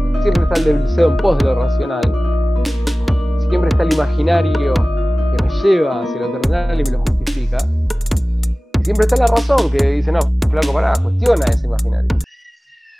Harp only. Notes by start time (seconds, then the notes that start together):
Already playing: B3 D4 F4 B4 D5
0.14 D#4 D#5
0.35 D#4 D#5
0.56 F4 F5
0.98 D#4 D#5
1.19 D4 D5
1.40 D#4 D#5
1.61 F4 F5
1.82 D#4 D#5
2.13 D4 D5
2.24 D#4 D#5
2.55 B3 B4
2.66 A#3 A#4
2.87 A#3 A#4
3.08 D4 D5
3.50 D#4 D#5
3.71 D#4 D#5
3.93 F4
4.34 D#4 D#5
4.55 D4 D5
4.76 D#4 D#5
4.97 F4 F5
5.18 D#4 D#5
5.49 D4 D5
5.60 D#4 D#5
5.91 B3 B4
6.02 A#3 A#4
6.23 B3 B4